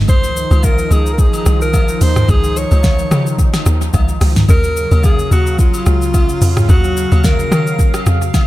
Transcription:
0.08 log drum bass C#2, analog synth pad D#3 F3 D#4, alto saxophone C5, kick, high agogo, shaker
0.24 shaker
0.37 shaker
0.51 log drum bass C#2, high agogo, shaker
0.63 alto saxophone A#4, kick, low woodblock, shaker
0.78 shaker
0.91 log drum bass C#2, alto saxophone G#4, high agogo, shaker
1.06 shaker
1.13 alto saxophone A#4
1.18 alto saxophone G#4, kick, shaker
1.33 high agogo, shaker
1.46 log drum bass C2, cross-stick, shaker
1.61 alto saxophone A#4, shaker
1.74 kick, high agogo, low woodblock, shaker
1.88 shaker
2.01 log drum bass D#2, alto saxophone C5, open hi-hat, shaker
2.16 cross-stick, mid tom, shaker
2.28 log drum bass C#2, alto saxophone G#4, kick, high agogo, shaker
2.44 shaker
2.57 alto saxophone C#5, shaker
2.71 log drum bass C#2, high agogo, shaker
2.83 kick, snare, low woodblock, shaker
2.99 shaker
3.11 log drum bass C#3, cross-stick, high agogo, shaker
3.27 shaker
3.39 kick, shaker
3.54 cross-stick, snare, high agogo, shaker
3.66 log drum bass D#2, cross-stick, shaker
3.81 shaker
3.93 log drum bass C#2, kick, high agogo, low woodblock, shaker
4.08 shaker
4.21 log drum bass C#2, cross-stick, open hi-hat, shaker
4.36 snare, mid tom, shaker
4.49 log drum bass D#2, analog synth pad C#3 F#3 F5, alto saxophone A#4, kick, high agogo, shaker
4.64 shaker
4.77 shaker
4.91 log drum bass D#2, high agogo, shaker
5.03 alto saxophone G#4, kick, low woodblock, shaker
5.19 shaker
5.31 log drum bass D#2, alto saxophone F#4, high agogo, shaker
5.47 shaker
5.59 alto saxophone F4, kick, shaker
5.74 high agogo, shaker
5.86 log drum bass C#2, cross-stick, shaker
6.02 shaker
6.14 kick, high agogo, low woodblock, shaker
6.29 shaker
6.41 log drum bass F2, open hi-hat, shaker
6.57 cross-stick, mid tom, shaker
6.69 log drum bass D#2, alto saxophone F#4, kick, high agogo, shaker
6.84 shaker
6.97 shaker
7.12 log drum bass D#2, high agogo, shaker
7.24 alto saxophone A#4, kick, snare, low woodblock, shaker
7.39 shaker
7.51 log drum bass D#3, cross-stick, high agogo, shaker
7.67 shaker
7.79 kick, shaker
7.94 cross-stick, high agogo, shaker
8.06 log drum bass F2, cross-stick, shaker
8.22 shaker
8.34 kick, snare, high agogo, low woodblock, shaker

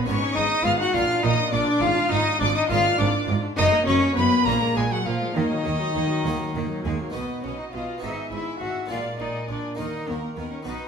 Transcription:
0.05 double bass section G#1, harpsichord G#2 B3 D#4 G#4, cello section G#2, viola section B3, cello C#4, violin section C#5 C#6
0.21 viola section D#4
0.34 double bass section G#1, harpsichord G#2, cello section G#2, viola section B3, cello D#4, violin section D#5 D#6
0.49 viola section D#4
0.64 double bass section G#1, harpsichord G#2, cello section G#2, viola section B3, cello F4, violin section F5 F6
0.79 viola section D#4, cello F#4, violin section F#5 F#6
0.93 double bass section A#1, cello section A#2, harpsichord A#2 A#3 D4 F4, cello F4, viola section F4, violin section F5 F6
1.09 viola section D4
1.23 double bass section A#1, cello section A#2, harpsichord A#2, cello D#4, viola section F4, violin section D#5 D#6
1.38 viola section D4
1.52 double bass section A#1, cello section A#2, harpsichord A#2, cello D4, viola section F4, violin section D5 D6
1.68 viola section D4
1.81 double bass section G#1, cello section G#2, harpsichord G#2, cello F4, viola section F4, violin section F5 F6
1.96 viola section D4
2.11 double bass section G#1, cello section G#2, harpsichord G#2, cello D#4, viola section F4, violin section D#5 D#6
2.27 viola section D4
2.40 double bass section G#1, cello section G#2, harpsichord G#2, cello D4, viola section F4, violin section D5 D6
2.54 viola section D4, cello D#4, violin section D#5 D#6
2.70 double bass section G#1, harpsichord G#2 A#3 D4 F4, cello section G#2, cello F4, viola section F4, violin section F5 F6
2.84 viola section D4
2.98 double bass section G#1, harpsichord G#2, cello section G#2, cello D4, viola section F4, violin section D5 D6
3.14 viola section D4
3.28 double bass section G#1, harpsichord G#2, cello section G#2, viola section F4
3.43 viola section D4
3.56 double bass section F#1, harpsichord F#2 A#3 D#4 F#4, cello section F#2, viola section F#3, cello D#4, violin section D#5 D#6
3.72 viola section A#3
3.86 double bass section F#1, harpsichord F#2, cello section F#2, viola section F#3, cello C#4, violin section C#5 C#6
4.00 viola section A#3
4.15 double bass section F#1, cello section F#2, harpsichord F#2, viola section F#3, cello B3, violin section B4 B5
4.31 viola section A#3
4.45 double bass section A#1, cello section A#2, harpsichord A#2 A#3 D4 G#4, cello A#3, viola section A#3, violin section A#4 A#5
4.60 viola section G#3
4.75 double bass section A#1, cello section A#2, harpsichord A#2, cello G#3, viola section A#3, violin section G#4 G#5
4.90 cello F#3, viola section G#3, violin section F#4 F#5
5.05 double bass section A#1, cello section A#2, harpsichord A#2, cello F3, viola section A#3, violin section F4 F5
5.20 viola section G#3
5.35 double bass section D#2, cello D#3, cello section D#3, harpsichord D#3, viola section A#3, violin section D#4 D#5
5.50 viola section F#3
5.65 double bass section D#2, harpsichord D#3, cello section D#3, viola section A#3
5.79 viola section F#3
5.94 double bass section D#2, harpsichord D#3, cello section D#3, viola section A#3
6.09 viola section F#3
6.24 double bass section D#2, cello section D#3, harpsichord D#3 A#3 D#4 F#4, viola section A#3
6.39 viola section F#3
6.54 double bass section D#2, cello section D#3, harpsichord D#3, viola section A#3
6.68 viola section F#3
6.84 double bass section D#2, harpsichord D#3, cello section D#3, cello G#3, viola section A#3, violin section G#4
6.99 viola section F#3, cello A#3, violin section A#4
7.10 harpsichord B3 D#4 F#4
7.14 double bass section B1, harpsichord B2, cello section B2, cello B3, violin section B4 F#5, viola section D#5
7.43 double bass section B1, harpsichord B2, cello section B2, cello C#4, violin section C#5 F#5, viola section D#5
7.58 cello D#4, violin section D#5
7.72 double bass section B1, harpsichord B2, cello section B2, cello F4, viola section D#5, violin section F5 F#5
7.98 harpsichord B3 E4
8.02 double bass section G#1, harpsichord G#2, cello section G#2, cello D#4, violin section D#5 G#5, viola section E5
8.31 double bass section G#1, cello section G#2, harpsichord G#2, cello E4, viola section E5, violin section E5 G#5
8.60 double bass section G#1, harpsichord G#2, cello section G#2, cello F#4, viola section E5, violin section F#5 G#5
8.86 harpsichord G#3 A#3 D4, viola section D5, violin section G#5
8.90 double bass section A#1, harpsichord A#2, cello section A#2, cello F4, violin section F5
9.18 double bass section A#1, harpsichord A#2, cello section A#2, cello D#4, viola section D5, violin section D#5 G#5
9.48 double bass section A#1, harpsichord A#2, cello section A#2, cello D4, viola section D5, violin section D5 G#5
9.75 double bass section D#2, harpsichord D#3 A#3 D#4, cello section D#3, cello D#4, viola section A#4, violin section D#5 F#5
10.08 double bass section D#2, harpsichord D#3, cello section D#3, cello A#3, viola section A#4, violin section A#4 F#5
10.36 double bass section D#2, harpsichord D#3, cello section D#3, cello B3, viola section A#4, violin section B4 F#5
10.51 cello C#4, violin section C#5
10.63 double bass section B1, harpsichord B2 B3 F#4, cello section B2, cello D#4, viola section B4, violin section F#5
10.67 violin section D#5

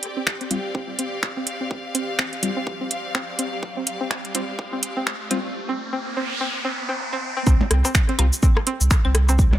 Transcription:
Already playing: string section C4 G4 D5 G5, riser
0.03 closed hi-hat
0.17 synth pluck C4
0.27 finger snap, kick
0.41 synth pluck C4, closed hi-hat
0.51 synth stab G3 C4 F4, string section F5, closed hi-hat
0.75 synth pluck C4, kick
0.99 synth pluck C4, closed hi-hat
1.23 finger snap, kick
1.37 synth pluck C4
1.47 closed hi-hat
1.61 synth pluck C4
1.71 kick
1.95 synth pluck C4, closed hi-hat
2.19 synth pluck C4, finger snap, kick
2.33 closed hi-hat
2.43 synth stab G3 C4 F4, closed hi-hat
2.57 synth pluck C4
2.67 kick
2.81 synth pluck C4
2.91 closed hi-hat
3.15 synth pluck C4, finger snap, kick
3.39 synth pluck C4, closed hi-hat
3.63 kick
3.77 synth pluck C4
3.87 closed hi-hat
4.01 synth pluck C4
4.11 finger snap, kick
4.25 closed hi-hat
4.35 synth stab G3 C4 F4, synth pluck C4, closed hi-hat
4.59 kick
4.73 synth pluck C4
4.83 closed hi-hat
4.97 synth pluck C4
5.07 finger snap, kick
5.31 synth stab G3 C4 F4, synth pluck C4, closed hi-hat
5.55 noise sweep
5.69 synth pluck C4
5.93 synth pluck C4
6.17 synth pluck C4
6.41 synth pluck C4
6.65 synth pluck C4
6.89 synth pluck C4
7.13 synth pluck C4
7.37 synth pluck C4
7.47 sub bass C2, synth pluck C4, kick, cabasa, percussion blips
7.61 percussion blips
7.71 sub bass C2, cross-stick, closed hi-hat
7.85 synth pluck C4, cabasa, percussion blips
7.95 finger snap, kick, cabasa
8.09 synth pluck C4, closed hi-hat
8.19 sub bass C2, synth stab G3 C4 F4, closed hi-hat, claves, percussion blips
8.33 cabasa
8.43 synth pluck C4, kick, cabasa
8.57 cross-stick, percussion blips
8.67 synth pluck C4, closed hi-hat
8.81 sub bass C2, cabasa
8.91 finger snap, kick, cabasa, percussion blips
9.05 sub bass C2, synth pluck C4, claves
9.15 cross-stick, closed hi-hat
9.29 synth pluck C4, cabasa, percussion blips
9.39 kick, cabasa
9.53 percussion blips

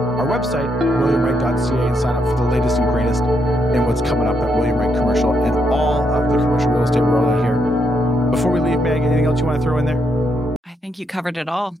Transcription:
Already playing: synth drone B1 B2, analog synth pad B2 D4 A4 E5 F#5, synth texture A4
0.81 synth bell E4

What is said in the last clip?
our website, williamwright.ca, and sign up for the latest and greatest in what's coming up at William Wright Commercial and all of the commercial real estate world out here. Before we leave, Meg, anything else you want to throw in there? I think you covered it all.